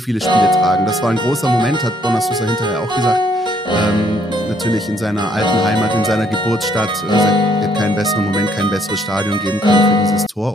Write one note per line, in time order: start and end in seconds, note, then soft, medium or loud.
0.21 3.68 D#2 soft
0.21 3.69 F#3 soft
0.25 3.70 A#3 soft
0.25 3.71 D#4 soft
0.31 0.80 F#4 medium
0.89 1.12 G#4 medium
1.16 1.45 A#4 medium
1.45 1.59 F#4 medium
1.60 1.74 G#4 medium
1.74 2.03 A#4 medium
2.03 2.28 F#4 medium
2.31 2.46 G#4 medium
2.48 2.61 A#4 medium
2.62 2.90 G#4 medium
2.90 2.96 F#4 medium
2.94 3.02 G#4 soft
3.02 3.46 F#4 medium
3.46 3.75 A#4 medium
3.66 5.37 F2 soft
3.66 5.39 F3 soft
3.70 5.40 G#3 soft
3.70 5.41 D4 soft
3.76 4.25 G#4 medium
4.32 4.61 C5 medium
4.61 5.18 A#4 soft
5.18 5.46 G#4 medium
5.37 7.08 F#2 soft
5.37 7.10 D#3 soft
5.41 7.10 F#3 soft
5.41 7.11 D#4 soft
5.47 5.71 A#4 medium
5.75 5.90 B4 medium
5.90 6.04 C#5 medium
6.04 6.28 D#5 medium
6.33 6.61 A#4 medium
6.62 6.76 B4 medium
6.76 6.90 C#5 medium
6.88 7.17 D#5 medium
7.09 9.61 G#2 soft
7.09 9.63 D#3 soft
7.09 9.64 B3 soft
7.15 9.66 D#4 soft
7.15 7.66 B4 medium
7.75 8.03 C#5 medium
8.05 8.32 D#5 medium
8.33 8.46 B4 medium
8.47 8.60 C#5 medium
8.60 8.83 D#5 medium
8.89 9.16 B4 medium
9.17 9.30 C#5 medium
9.32 9.45 D#5 medium
9.46 9.69 C#5 medium
9.62 10.27 G#2 soft
9.62 10.27 D#3 soft
9.62 10.27 B3 soft
9.68 10.27 D#4 soft
9.72 10.27 B4 medium